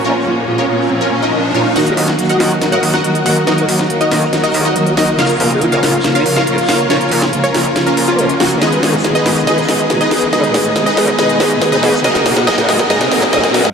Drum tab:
HH |----------------|xxo-xxoxxxo-xxox|xxo-xxoxxxoxxxox|xxoxxxoxxxo-xxox|
SD |----------------|o--o--o-o--o----|o--o--o-o-----o-|o-----o-o--o--o-|

HH |xxoxxxoxxxoxxxox|xxoxxxoxxxoxxxox|xxoxxxo-xxoxxxox|xxo-xxoxxxo-xxox|
SD |o--o--o-o-----o-|o-o-o-o-o-o-o-o-|o-o-o-o-o-o-o-o-|oooooooooooooooo|